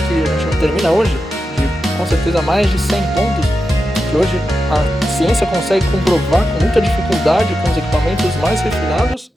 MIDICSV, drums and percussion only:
0, 0, Header, 1, 2, 480
1, 0, Start_track
1, 0, Key_signature, -5, "major"
1, 0, Tempo, 528634
1, 232, Time_signature, 4, 2, 24, 8
1, 8296, End_track
2, 0, Start_track
2, 0, Title_t, "Drums"
2, 234, Note_on_c, 9, 51, 68
2, 325, Note_off_c, 9, 51, 0
2, 474, Note_on_c, 9, 36, 90
2, 474, Note_on_c, 9, 51, 60
2, 564, Note_off_c, 9, 51, 0
2, 565, Note_off_c, 9, 36, 0
2, 713, Note_on_c, 9, 54, 78
2, 717, Note_on_c, 9, 38, 118
2, 718, Note_on_c, 9, 51, 81
2, 803, Note_off_c, 9, 54, 0
2, 808, Note_off_c, 9, 38, 0
2, 809, Note_off_c, 9, 51, 0
2, 950, Note_on_c, 9, 54, 50
2, 954, Note_on_c, 9, 36, 94
2, 955, Note_on_c, 9, 51, 68
2, 1041, Note_off_c, 9, 54, 0
2, 1044, Note_off_c, 9, 36, 0
2, 1046, Note_off_c, 9, 51, 0
2, 1192, Note_on_c, 9, 51, 69
2, 1194, Note_on_c, 9, 54, 55
2, 1199, Note_on_c, 9, 38, 38
2, 1283, Note_off_c, 9, 51, 0
2, 1285, Note_off_c, 9, 54, 0
2, 1290, Note_off_c, 9, 38, 0
2, 1430, Note_on_c, 9, 51, 67
2, 1431, Note_on_c, 9, 36, 89
2, 1435, Note_on_c, 9, 54, 58
2, 1521, Note_off_c, 9, 36, 0
2, 1521, Note_off_c, 9, 51, 0
2, 1525, Note_off_c, 9, 54, 0
2, 1668, Note_on_c, 9, 54, 98
2, 1669, Note_on_c, 9, 38, 109
2, 1671, Note_on_c, 9, 51, 76
2, 1759, Note_off_c, 9, 54, 0
2, 1760, Note_off_c, 9, 38, 0
2, 1761, Note_off_c, 9, 51, 0
2, 1912, Note_on_c, 9, 46, 73
2, 1912, Note_on_c, 9, 51, 67
2, 1914, Note_on_c, 9, 36, 109
2, 1922, Note_on_c, 9, 54, 58
2, 2002, Note_off_c, 9, 46, 0
2, 2002, Note_off_c, 9, 51, 0
2, 2004, Note_off_c, 9, 36, 0
2, 2013, Note_off_c, 9, 54, 0
2, 2153, Note_on_c, 9, 51, 66
2, 2162, Note_on_c, 9, 54, 32
2, 2244, Note_off_c, 9, 51, 0
2, 2253, Note_off_c, 9, 54, 0
2, 2392, Note_on_c, 9, 51, 63
2, 2395, Note_on_c, 9, 36, 93
2, 2406, Note_on_c, 9, 54, 32
2, 2483, Note_off_c, 9, 51, 0
2, 2486, Note_off_c, 9, 36, 0
2, 2497, Note_off_c, 9, 54, 0
2, 2631, Note_on_c, 9, 38, 124
2, 2632, Note_on_c, 9, 51, 82
2, 2635, Note_on_c, 9, 54, 88
2, 2722, Note_off_c, 9, 38, 0
2, 2723, Note_off_c, 9, 51, 0
2, 2726, Note_off_c, 9, 54, 0
2, 2875, Note_on_c, 9, 51, 68
2, 2879, Note_on_c, 9, 54, 52
2, 2966, Note_off_c, 9, 51, 0
2, 2970, Note_off_c, 9, 54, 0
2, 3109, Note_on_c, 9, 51, 64
2, 3115, Note_on_c, 9, 54, 60
2, 3117, Note_on_c, 9, 36, 100
2, 3199, Note_off_c, 9, 51, 0
2, 3206, Note_off_c, 9, 54, 0
2, 3207, Note_off_c, 9, 36, 0
2, 3354, Note_on_c, 9, 51, 63
2, 3354, Note_on_c, 9, 54, 55
2, 3355, Note_on_c, 9, 36, 97
2, 3445, Note_off_c, 9, 51, 0
2, 3445, Note_off_c, 9, 54, 0
2, 3446, Note_off_c, 9, 36, 0
2, 3587, Note_on_c, 9, 54, 98
2, 3597, Note_on_c, 9, 38, 111
2, 3598, Note_on_c, 9, 51, 82
2, 3678, Note_off_c, 9, 54, 0
2, 3688, Note_off_c, 9, 38, 0
2, 3689, Note_off_c, 9, 51, 0
2, 3835, Note_on_c, 9, 54, 57
2, 3838, Note_on_c, 9, 51, 64
2, 3925, Note_off_c, 9, 54, 0
2, 3929, Note_off_c, 9, 51, 0
2, 4081, Note_on_c, 9, 51, 66
2, 4172, Note_off_c, 9, 51, 0
2, 4318, Note_on_c, 9, 51, 59
2, 4320, Note_on_c, 9, 36, 90
2, 4409, Note_off_c, 9, 51, 0
2, 4410, Note_off_c, 9, 36, 0
2, 4556, Note_on_c, 9, 38, 119
2, 4558, Note_on_c, 9, 51, 87
2, 4564, Note_on_c, 9, 54, 81
2, 4647, Note_off_c, 9, 38, 0
2, 4648, Note_off_c, 9, 51, 0
2, 4655, Note_off_c, 9, 54, 0
2, 4800, Note_on_c, 9, 36, 93
2, 4801, Note_on_c, 9, 51, 63
2, 4801, Note_on_c, 9, 54, 49
2, 4891, Note_off_c, 9, 36, 0
2, 4892, Note_off_c, 9, 51, 0
2, 4892, Note_off_c, 9, 54, 0
2, 5034, Note_on_c, 9, 51, 70
2, 5047, Note_on_c, 9, 54, 54
2, 5124, Note_off_c, 9, 51, 0
2, 5138, Note_off_c, 9, 54, 0
2, 5275, Note_on_c, 9, 51, 62
2, 5277, Note_on_c, 9, 36, 91
2, 5289, Note_on_c, 9, 54, 59
2, 5366, Note_off_c, 9, 51, 0
2, 5367, Note_off_c, 9, 36, 0
2, 5380, Note_off_c, 9, 54, 0
2, 5512, Note_on_c, 9, 38, 116
2, 5513, Note_on_c, 9, 51, 82
2, 5520, Note_on_c, 9, 54, 91
2, 5603, Note_off_c, 9, 38, 0
2, 5604, Note_off_c, 9, 51, 0
2, 5611, Note_off_c, 9, 54, 0
2, 5746, Note_on_c, 9, 51, 63
2, 5756, Note_on_c, 9, 36, 104
2, 5764, Note_on_c, 9, 54, 55
2, 5837, Note_off_c, 9, 51, 0
2, 5847, Note_off_c, 9, 36, 0
2, 5855, Note_off_c, 9, 54, 0
2, 5995, Note_on_c, 9, 51, 66
2, 5997, Note_on_c, 9, 36, 115
2, 6016, Note_on_c, 9, 54, 33
2, 6086, Note_off_c, 9, 51, 0
2, 6088, Note_off_c, 9, 36, 0
2, 6107, Note_off_c, 9, 54, 0
2, 6233, Note_on_c, 9, 51, 59
2, 6237, Note_on_c, 9, 36, 95
2, 6323, Note_off_c, 9, 51, 0
2, 6328, Note_off_c, 9, 36, 0
2, 6468, Note_on_c, 9, 38, 119
2, 6470, Note_on_c, 9, 51, 87
2, 6481, Note_on_c, 9, 54, 87
2, 6559, Note_off_c, 9, 38, 0
2, 6560, Note_off_c, 9, 51, 0
2, 6572, Note_off_c, 9, 54, 0
2, 6714, Note_on_c, 9, 51, 64
2, 6722, Note_on_c, 9, 54, 52
2, 6805, Note_off_c, 9, 51, 0
2, 6813, Note_off_c, 9, 54, 0
2, 6951, Note_on_c, 9, 51, 68
2, 6957, Note_on_c, 9, 36, 106
2, 6960, Note_on_c, 9, 54, 55
2, 7042, Note_off_c, 9, 51, 0
2, 7048, Note_off_c, 9, 36, 0
2, 7051, Note_off_c, 9, 54, 0
2, 7195, Note_on_c, 9, 36, 94
2, 7195, Note_on_c, 9, 51, 60
2, 7196, Note_on_c, 9, 54, 57
2, 7286, Note_off_c, 9, 36, 0
2, 7286, Note_off_c, 9, 51, 0
2, 7287, Note_off_c, 9, 54, 0
2, 7426, Note_on_c, 9, 54, 92
2, 7440, Note_on_c, 9, 38, 112
2, 7441, Note_on_c, 9, 51, 81
2, 7517, Note_off_c, 9, 54, 0
2, 7530, Note_off_c, 9, 38, 0
2, 7532, Note_off_c, 9, 51, 0
2, 7672, Note_on_c, 9, 54, 57
2, 7677, Note_on_c, 9, 51, 66
2, 7763, Note_off_c, 9, 54, 0
2, 7768, Note_off_c, 9, 51, 0
2, 7922, Note_on_c, 9, 51, 62
2, 8013, Note_off_c, 9, 51, 0
2, 8157, Note_on_c, 9, 36, 91
2, 8157, Note_on_c, 9, 51, 62
2, 8248, Note_off_c, 9, 36, 0
2, 8248, Note_off_c, 9, 51, 0
2, 8296, End_track
0, 0, End_of_file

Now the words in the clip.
que a gente não termina hoje, de com certeza mais de 100 pontos, que hoje a ciência consegue comprovar com muita dificuldade com os equipamentos mais refinados